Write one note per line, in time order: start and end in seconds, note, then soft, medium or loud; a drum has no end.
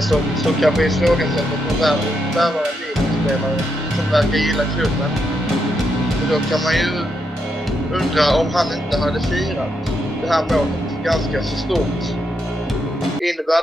0.00 0.10 C#1 medium
0.12 0.72 C#1 medium
0.12 0.75 C#2 loud
0.12 0.75 G#2 loud
0.12 0.74 C#3 loud
0.12 kick loud
0.12 ride medium
0.44 snare loud
0.44 ride loud
0.75 1.05 F#1 loud
0.75 1.06 F#2 loud
0.75 1.06 C#3 medium
0.75 1.06 F#3 loud
0.75 kick loud
0.75 ride medium
1.06 1.66 C#1 loud
1.06 1.68 C#2 medium
1.06 1.69 G#2 loud
1.06 1.69 C#3 loud
1.06 kick loud
1.06 ride loud
1.38 ride medium
1.70 2.29 C#1 loud
1.70 2.32 C#2 medium
1.70 2.32 G#2 loud
1.70 2.32 C#3 loud
1.70 kick loud
1.70 crash medium
2.02 ride medium
2.32 muted distorted electric guitar stroke medium
2.32 muted fingered electric bass stroke soft
2.32 ride loud
2.65 ride medium
2.96 3.25 A1 medium
2.96 3.26 A2 loud
2.96 3.27 E3 medium
2.96 3.27 A3 loud
2.96 kick loud
2.96 snare loud
2.96 ride loud
3.27 3.56 C#1 medium
3.27 3.53 C#2 medium
3.27 3.53 G#2 medium
3.27 ride medium
3.58 3.88 C#1 medium
3.58 3.84 C#2 medium
3.58 3.84 G#2 medium
3.58 ride loud
3.90 4.19 C#1 medium
3.90 4.15 C#2 medium
3.90 4.16 G#2 medium
3.90 ride medium
4.22 4.80 G#1 loud
4.22 4.84 G#2 medium
4.22 4.84 D#3 loud
4.22 4.84 G#3 loud
4.22 kick loud
4.22 ride loud
4.53 ride medium
4.85 5.14 C#1 loud
4.85 5.15 C#2 medium
4.85 5.15 G#2 loud
4.85 5.16 C#3 loud
4.85 kick loud
4.85 ride loud
5.16 5.45 B1 loud
5.16 5.47 B2 medium
5.16 5.47 F#3 loud
5.16 5.47 B3 loud
5.16 kick loud
5.16 ride medium
5.47 5.76 C#1 medium
5.47 5.77 C#2 loud
5.47 5.78 G#2 loud
5.47 5.78 C#3 loud
5.47 snare loud
5.47 ride loud
5.78 6.08 B1 medium
5.78 6.09 B2 medium
5.78 6.09 F#3 loud
5.78 6.09 B3 loud
5.78 kick loud
5.78 ride medium
5.82 snare soft
6.09 6.70 C#1 loud
6.09 6.72 C#2 medium
6.09 6.72 G#2 medium
6.09 6.72 C#3 loud
6.09 kick loud
6.09 ride loud
6.43 ride medium
6.73 7.64 C#1 loud
6.73 kick medium
6.73 crash soft
7.36 crash medium
7.67 8.26 E1 medium
7.67 kick loud
7.99 snare loud
7.99 crash medium
8.30 8.89 C#1 medium
8.30 kick loud
8.61 crash medium
8.92 9.52 E1 medium
8.92 kick loud
8.92 snare soft
9.23 kick loud
9.23 crash medium
9.56 9.85 C#1 medium
9.86 10.46 C#1 loud
9.86 kick loud
9.86 crash medium
10.49 10.79 E1 medium
10.49 kick loud
10.49 snare loud
10.49 crash medium
10.79 11.10 C#1 medium
11.12 11.71 G#1 loud
11.12 kick loud
11.12 crash medium
11.46 snare soft
11.75 12.65 A#1 loud
11.75 kick loud
11.75 crash medium
12.39 crash medium
12.69 13.19 C#2 medium
12.69 kick loud
13.01 snare loud
13.01 crash medium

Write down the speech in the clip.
som, som kanske ifrågasätter att man värvar, värvar en Milan-spelare som verkar gilla klubben. Och då kan man ju undrar om han inte hade firat det här målet ganska så stort. Innebär